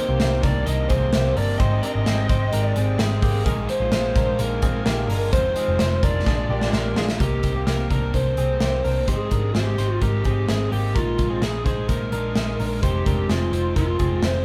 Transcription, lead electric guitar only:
Already playing: C5
0.44 D5
0.66 D#5
0.89 C5
1.36 D5
1.58 D#5
1.83 D#5
2.62 D5
3.00 G#4
3.45 A#4
3.70 C5
4.40 A#4
5.33 C5
6.04 D5
6.73 A#4
6.98 G#4
7.20 G4
7.67 A#4
7.92 A#4
8.14 C5
9.08 G#4
9.55 G4
10.02 G4
10.49 G#4
10.72 G4
10.96 F4
11.43 G#4
11.65 G#4
11.89 A#4
12.83 G4
13.30 F4
13.77 F4
14.24 C5

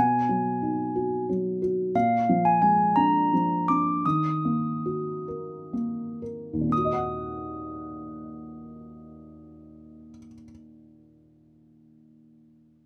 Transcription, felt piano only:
Already playing: B2
0.29 F#3
0.62 D#4
0.96 F#4
1.29 F#3
1.62 F#4
1.95 A#2
2.29 F3
2.62 G#3
2.96 D4
3.33 F3
3.70 D4
4.06 D#3
4.45 A#3
4.86 F#4
5.28 A#4
5.73 A#3
6.22 A#4
6.53 D#2
6.61 A#2
6.69 A#3
6.77 F#4
6.85 D#5
6.93 F#5

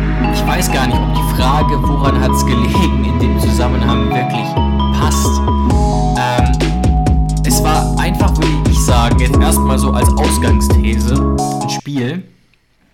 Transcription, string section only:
Already playing: B2 D#3 G#3 D#4
0.25 A#3
2.06 C#3 E3 G#3 E4

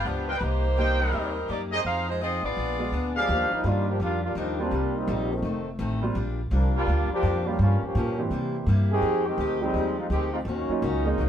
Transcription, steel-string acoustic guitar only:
0.05 G2 F3 B3 D4
0.41 C3 G3 A#3 D#4
0.77 C3 G3 A#3 D#4
1.12 C3 G3 A#3 D#4
1.48 C3 G3 A#3 D#4
1.85 F3 C4 D#4 G#4
2.21 F3 C4 D#4 G#4
2.57 A#2 G#3 B3 D4
2.92 A#2 G#3 B3 D4
3.29 D#3 G3 D4 F4
3.64 D#3 G3 D4 F4
4.00 D#3 G3 D4 F4
4.36 D#3 G3 D4 F4
4.71 C3 G3 A#3 D#4
5.08 C3 G3 A#3 D#4
5.42 F2 D#3 A3 C4
5.79 F2 D#3 A3 C4
6.14 A#2 G3 D4 F4
6.51 A#2 G3 D4 F4
6.88 A#2 G3 D4 F4
7.24 A#2 G3 D4 F4
7.60 G2 F3 A#3 C#4
7.96 G2 F3 A#3 C#4
8.31 C3 G3 A#3 E4
8.67 C3 G3 A#3 E4
9.02 F3 G#3 D#4 G4
9.39 F3 G#3 D#4 G4
9.75 F3 G#3 D#4 G4
10.11 F3 G#3 D#4 G4
10.46 D#3 A#3 C#4 F#4
10.83 D#3 A#3 C#4 F#4
11.18 G#2 F#3 C4 D#4

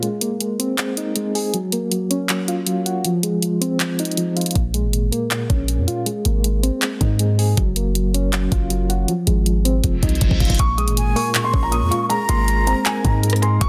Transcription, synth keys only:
0.02 G#3
0.22 A#3
0.41 G#3
0.59 C4
0.78 G#3
0.97 D#4
1.16 G#3
1.35 G#4
1.54 F#3
1.73 A#3
1.91 F#3
2.10 C#4
2.29 F#3
2.48 F4
2.66 F#3
2.86 F#4
3.05 F3
3.23 G#3
3.42 F3
3.61 C4
4.00 D#4
4.17 F3
4.36 F4
4.56 A#2
4.74 G#3
4.93 A#2
5.12 A#3
5.31 A#2
5.49 C#4
5.69 A#2
5.87 F4
6.06 G#3
6.25 A#3
6.44 G#3
6.63 C4
6.82 G#3
7.01 D#4
7.20 G#3
7.39 G#4
7.58 F#3
7.76 A#3
7.95 F#3
8.14 C#4
8.33 F#3
8.52 F4
8.70 F#3
8.89 F#4
9.08 F3
9.27 G#3
9.46 F3
9.65 C4
9.83 F3
10.03 D#4
10.21 F3
10.40 F4
10.60 A#2
10.78 G#3
10.97 A#2
11.16 A#3
11.35 A#2
11.53 C#4
11.73 A#2
11.91 F4
12.10 G#3
12.29 A#3
12.48 G#3
12.67 C4
12.86 G#3
13.05 D#4
13.24 G#3
13.42 G#4
13.61 F#3

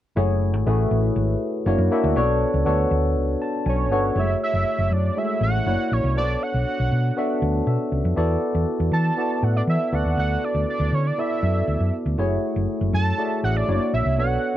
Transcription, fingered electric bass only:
0.17 F#1
0.54 G#1
0.67 A1
0.91 A1
1.16 G#1
1.66 F#1
1.78 F#2
2.04 D2
2.16 B1
2.54 C#2
2.66 D2
2.91 D2
3.16 C#2
3.66 B1
3.91 G1
4.16 F#1
4.53 F#1
4.79 F#1
4.91 F#2
5.41 A1
5.66 F#1
5.92 A#1
6.04 C2
6.16 B1
6.54 B1
6.80 B1
6.92 B2
7.42 D2
7.67 B2
7.92 C#2
8.05 F2
8.17 E2
8.55 E2
8.80 E2
8.92 E3
9.43 A2
9.67 E3
9.93 D2
10.05 D#2
10.17 D2
10.55 D2
10.80 D2
10.92 D3
11.43 F#2
11.68 D2
11.80 F#2
12.06 D2
12.18 F#1
12.56 F#1
12.81 F#1
12.93 F#2
13.43 A1
13.68 F#1
13.94 A#1
14.06 C2
14.18 B1

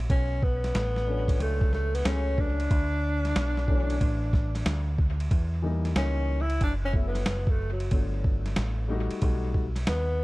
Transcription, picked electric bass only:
0.10 B1
0.75 A1
1.40 C#2
2.05 C#2
2.71 D2
3.36 B1
4.01 A1
4.66 D2
5.31 E2
5.96 C#2
6.61 F#1
7.27 F#1
7.91 G1
8.57 A1
9.11 muted picked electric bass stroke
9.22 B1
9.88 D#2

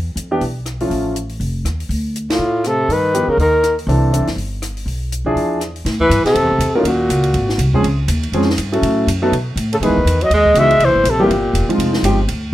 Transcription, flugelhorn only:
2.32 F4
2.67 A4
2.93 B4
3.30 A#4
3.40 A#4
6.01 B4
6.25 A4
6.76 F4
6.86 F#4
9.73 A4
9.84 B4
10.23 D#5
10.35 D#5
10.59 E5
10.85 C5
11.10 A4
11.23 G4

